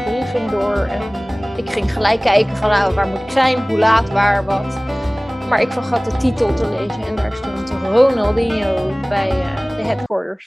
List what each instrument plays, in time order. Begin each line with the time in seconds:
Already playing: upright bass D2, nylon-string guitar A2, tenor saxophone B3, cavaquinho D4 A4 C5 F5
0.06 nylon-string guitar F3 B3 D4, pandeiro, tamborim, shaker, surdo
0.21 upright bass G1, nylon-string guitar G2, cavaquinho D4 G4 B4 F5, pandeiro, tamborim, shaker, surdo
0.35 tenor saxophone D4, cavaquinho G4 B4 F5, pandeiro, shaker
0.47 tenor saxophone C4, muted cavaquinho stroke, pandeiro, tamborim, shaker, surdo
0.59 nylon-string guitar F3 B3 D4, cavaquinho G4 B4 F5, pandeiro, shaker, surdo
0.74 upright bass D2, nylon-string guitar D3, cavaquinho D4 G4 B4 F5, pandeiro, shaker, surdo
0.84 tenor saxophone B3 C4
0.89 nylon-string guitar F3 B3 D4, cavaquinho G4 B4 F5, pandeiro, tamborim, shaker
1.00 tenor saxophone A3, pandeiro, tamborim, shaker
1.13 nylon-string guitar F3 B3 D4, tenor saxophone G3, cavaquinho G4 B4 F5, pandeiro, shaker
1.28 upright bass D2, nylon-string guitar G2 F3 B3 D4, cavaquinho D4 G4 B4 F5, pandeiro, tamborim, shaker, surdo
1.42 cavaquinho G4 B4 F5, pandeiro, tamborim, shaker
1.54 nylon-string guitar F3 B3 D4, muted cavaquinho stroke, pandeiro
1.67 cavaquinho G4 B4 F5, pandeiro, tamborim, shaker, surdo
1.82 upright bass G1, nylon-string guitar D3, pandeiro, shaker, surdo
1.95 nylon-string guitar F3 B3 D4, cavaquinho G4 B4 F5, pandeiro, tamborim, shaker
2.07 cavaquinho D4 G4 B4 F5, pandeiro, shaker, surdo
2.21 nylon-string guitar G3 B3 E4, pandeiro, tamborim, shaker, surdo
2.35 upright bass C2, nylon-string guitar C3, cavaquinho G4 B4 C5 E5, pandeiro, tamborim, shaker, surdo
2.49 cavaquinho B4 C5 E5, pandeiro, shaker
2.62 tenor saxophone A3, muted cavaquinho stroke, pandeiro, tamborim, surdo
2.74 nylon-string guitar G3 B3 E4, cavaquinho B4 C5 E5, pandeiro, shaker, surdo
2.88 nylon-string guitar G2, upright bass G2, cavaquinho G4 B4 C5 E5, pandeiro, shaker, surdo
3.03 nylon-string guitar G3 B3 E4, tenor saxophone B3, cavaquinho B4 C5 E5, pandeiro, tamborim, shaker
3.16 pandeiro, tamborim
3.27 nylon-string guitar G3 B3 E4, tenor saxophone C4, cavaquinho B4 C5 E5, pandeiro, shaker
3.42 upright bass G2, nylon-string guitar C3 G3 B3 E4, cavaquinho G4 B4 C5 E5, pandeiro, tamborim, shaker, surdo
3.56 cavaquinho B4 C5 E5, pandeiro, tamborim, shaker
3.69 tenor saxophone E4, muted cavaquinho stroke, pandeiro, shaker
3.81 nylon-string guitar G3 B3 E4, cavaquinho B4 C5 E5, pandeiro, tamborim, shaker, surdo
3.96 upright bass C2, nylon-string guitar G2, tenor saxophone G3, pandeiro, shaker, surdo
4.09 nylon-string guitar G3 B3 E4, tenor saxophone G3, cavaquinho B4 C5 E5, pandeiro, tamborim, shaker
4.22 tenor saxophone B3, cavaquinho G4 B4 C5 E5, pandeiro, shaker, surdo
4.35 pandeiro, tamborim, shaker, surdo
4.49 upright bass C2, nylon-string guitar C3 G3 B3 E4, tenor saxophone C4, cavaquinho G4 B4 C5 E5, pandeiro, tamborim, shaker, surdo
4.56 tenor saxophone B3
4.63 tenor saxophone C4, cavaquinho B4 C5 E5, pandeiro, shaker
4.75 muted cavaquinho stroke, pandeiro, tamborim, shaker, surdo
4.87 nylon-string guitar G3 B3 E4, tenor saxophone D4, cavaquinho B4 C5 E5, pandeiro, shaker, surdo
5.02 upright bass G2, nylon-string guitar G2, cavaquinho G4 B4 C5 E5, pandeiro, shaker, surdo
5.15 nylon-string guitar G3 B3 E4, cavaquinho B4 C5 E5, pandeiro, tamborim, shaker
5.29 tenor saxophone C4, pandeiro, tamborim, shaker
5.40 nylon-string guitar G3 B3 E4, cavaquinho B4 C5 E5, pandeiro, shaker
5.56 upright bass G2, nylon-string guitar C3 G3 B3 E4, cavaquinho G4 B4 C5 E5, pandeiro, tamborim, shaker, surdo
5.70 cavaquinho B4 C5 E5, pandeiro, tamborim, shaker
5.82 nylon-string guitar G3 B3 E4, muted cavaquinho stroke, pandeiro
5.95 cavaquinho B4 C5 E5, pandeiro, tamborim, shaker, surdo
6.09 upright bass B1, nylon-string guitar G2, tenor saxophone C4, pandeiro, shaker, surdo
6.15 tamborim
6.23 nylon-string guitar G3 B3 E4, tenor saxophone B3, cavaquinho B4 C5 E5, surdo, pandeiro, shaker
6.33 cavaquinho G4, surdo, pandeiro
6.36 tenor saxophone D4, cavaquinho B4 C5 E5, surdo
6.49 nylon-string guitar G3 C4 E4, pandeiro, shaker, surdo
6.60 surdo
6.64 upright bass A1, nylon-string guitar A2, pandeiro, tamborim, shaker, surdo
6.77 nylon-string guitar G3 C4 E4, tenor saxophone C4, pandeiro, shaker
6.90 nylon-string guitar G3 C4 E4, tenor saxophone B3, pandeiro, tamborim, low agogo
7.02 upright bass E2, tenor saxophone A3, pandeiro, shaker, surdo
7.17 upright bass E2, nylon-string guitar E3, tenor saxophone G3, pandeiro, tamborim, high agogo, shaker, surdo
7.31 tenor saxophone A3, pandeiro, high agogo, shaker
7.43 nylon-string guitar G3 C4 E4, tenor saxophone C4, pandeiro, tamborim, high agogo
7.56 pandeiro, shaker, surdo
7.71 upright bass E2, nylon-string guitar A2, pandeiro, low agogo, shaker, surdo
7.84 nylon-string guitar G3 C4 E4, pandeiro, tamborim, shaker
7.97 pandeiro, shaker
8.10 pandeiro, tamborim, shaker, surdo
8.24 upright bass E2, nylon-string guitar E3, tenor saxophone C4, pandeiro, tamborim, shaker, surdo
8.37 nylon-string guitar G3 C4 E4, tenor saxophone B3, pandeiro, tamborim, shaker
8.50 tenor saxophone D#4, pandeiro, high agogo, shaker
8.62 upright bass E2, pandeiro, tamborim, shaker, surdo
8.77 upright bass C#2, nylon-string guitar C#3 F3 B3 D#4, pandeiro, tamborim, shaker, surdo
8.91 tenor saxophone C#4, pandeiro, shaker
9.03 nylon-string guitar F3 B3 D#4, tenor saxophone B3, pandeiro, tamborim, low agogo, shaker
9.16 upright bass G#1, tenor saxophone C#4, pandeiro, shaker, surdo
9.24 tenor saxophone D#4
9.30 upright bass G#1, nylon-string guitar G#2, tenor saxophone C#4, pandeiro, tamborim, high agogo, shaker, surdo
9.45 pandeiro, high agogo, shaker
9.57 nylon-string guitar F3 B3 D#4, tenor saxophone D#4, pandeiro, tamborim, high agogo
9.69 tenor saxophone D#4, pandeiro, shaker, surdo
9.84 upright bass G#1, nylon-string guitar C#3, tenor saxophone B3, pandeiro, low agogo, shaker, surdo
9.98 nylon-string guitar F3 B3 D#4, pandeiro, tamborim, shaker